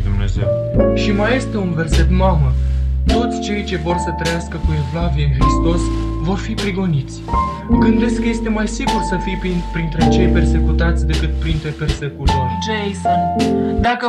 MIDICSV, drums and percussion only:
0, 0, Header, 1, 2, 480
1, 0, Start_track
1, 0, Tempo, 1160542
1, 1278, Time_signature, 4, 2, 24, 8
1, 3193, Tempo, 1132075
1, 5792, End_track
2, 0, Start_track
2, 0, Title_t, "Drums"
2, 313, Note_on_c, 9, 25, 24
2, 795, Note_off_c, 9, 25, 0
2, 795, Note_on_c, 9, 25, 30
2, 795, Note_on_c, 9, 38, 34
2, 795, Note_on_c, 9, 44, 48
2, 836, Note_off_c, 9, 38, 0
2, 836, Note_off_c, 9, 44, 0
2, 1275, Note_off_c, 9, 25, 0
2, 1275, Note_on_c, 9, 25, 23
2, 1275, Note_on_c, 9, 38, 23
2, 1316, Note_off_c, 9, 38, 0
2, 1757, Note_off_c, 9, 25, 0
2, 1757, Note_on_c, 9, 25, 27
2, 1757, Note_on_c, 9, 38, 31
2, 1757, Note_on_c, 9, 44, 43
2, 1798, Note_off_c, 9, 38, 0
2, 1798, Note_off_c, 9, 44, 0
2, 2238, Note_off_c, 9, 25, 0
2, 2238, Note_on_c, 9, 25, 33
2, 2238, Note_on_c, 9, 38, 19
2, 2280, Note_off_c, 9, 38, 0
2, 2720, Note_off_c, 9, 25, 0
2, 2720, Note_on_c, 9, 25, 28
2, 2720, Note_on_c, 9, 38, 36
2, 2720, Note_on_c, 9, 44, 37
2, 2761, Note_off_c, 9, 38, 0
2, 2761, Note_off_c, 9, 44, 0
2, 3193, Note_off_c, 9, 25, 0
2, 3193, Note_on_c, 9, 25, 32
2, 3680, Note_off_c, 9, 25, 0
2, 3680, Note_on_c, 9, 25, 28
2, 3680, Note_on_c, 9, 38, 33
2, 3680, Note_on_c, 9, 44, 36
2, 3723, Note_off_c, 9, 38, 0
2, 3723, Note_off_c, 9, 44, 0
2, 4159, Note_off_c, 9, 25, 0
2, 4159, Note_on_c, 9, 25, 28
2, 4159, Note_on_c, 9, 38, 22
2, 4202, Note_off_c, 9, 38, 0
2, 4637, Note_off_c, 9, 25, 0
2, 4637, Note_on_c, 9, 25, 29
2, 4637, Note_on_c, 9, 38, 32
2, 4637, Note_on_c, 9, 44, 42
2, 4680, Note_off_c, 9, 38, 0
2, 4680, Note_off_c, 9, 44, 0
2, 4956, Note_on_c, 9, 38, 22
2, 4999, Note_off_c, 9, 38, 0
2, 5121, Note_off_c, 9, 25, 0
2, 5121, Note_on_c, 9, 25, 30
2, 5121, Note_on_c, 9, 38, 25
2, 5163, Note_off_c, 9, 38, 0
2, 5598, Note_off_c, 9, 25, 0
2, 5598, Note_on_c, 9, 25, 30
2, 5598, Note_on_c, 9, 38, 34
2, 5598, Note_on_c, 9, 44, 37
2, 5640, Note_off_c, 9, 38, 0
2, 5640, Note_off_c, 9, 44, 0
2, 5792, Note_off_c, 9, 25, 0
2, 5792, End_track
0, 0, End_of_file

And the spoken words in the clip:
Dumnezeu. Și mai este un verset, mamă. Toți cei ce vor să trăiască cu evlavie în Hristos vor fi prigoniți. Gândesc că este mai sigur să fii prin, printre cei persecutați decât printre persecutori. Jason, dacă